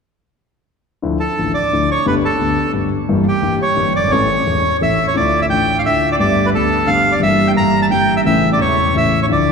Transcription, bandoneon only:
1.20 A4
1.54 D5
1.91 C#5
2.07 B4
2.25 A4
3.28 G4
3.62 C#5
3.96 D5
4.11 C#5
4.83 E5
5.08 C#5
5.17 D5
5.42 E5
5.50 G5
5.79 F5
5.86 E5
6.12 D5
6.20 D5
6.46 B4
6.55 A4
6.87 F5
7.12 D5
7.23 E5
7.48 G5
7.57 A#5
7.82 A5
7.91 G5
8.17 E5
8.26 E5
8.53 D5
8.61 C#5
8.97 E5
9.23 C#5
9.32 D5

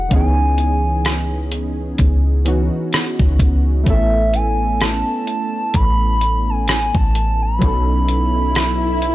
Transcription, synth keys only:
0.09 D#3 B3 C#4
0.14 E3 D#4 G#4
2.45 E3 B3 C#4 D#4 F#4
3.84 A3 B3 C#4
3.89 E4 A4
7.59 F#3 B3 C#4
7.63 D#4 A4

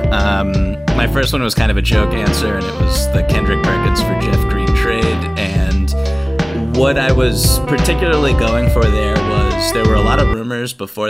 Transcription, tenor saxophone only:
Already playing: D4
1.94 C4
2.15 A#3
2.75 C4
2.98 D4
3.32 G4
3.66 F4
4.01 E4
4.21 G4
7.47 C4
7.67 B3
8.27 C4
8.49 D4
8.84 G4
9.18 F#4
9.52 E4
9.73 G4

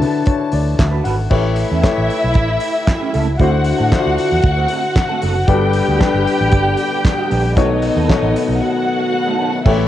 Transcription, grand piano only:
Already playing: D3 D4 E4 F#4 C#5 D5
0.01 B4
0.27 C#5
0.53 D5
0.79 E5
1.04 F#5
1.30 A3 E4 G4 B4 C#5
1.82 A3 E4 G4 B4 C#5
3.39 D3 D4 E4 F#4 C5
3.91 D3 D4 E4 F4 C5
3.99 F#4
5.48 G3 D4 G4 A4 B4
5.99 G3 D4 G4 A4 B4
7.56 B2 B3 D#4 A4 C#5
8.08 B2 B3 D#4 A4 C#5
9.65 A3 E4 G4 B4 C#5

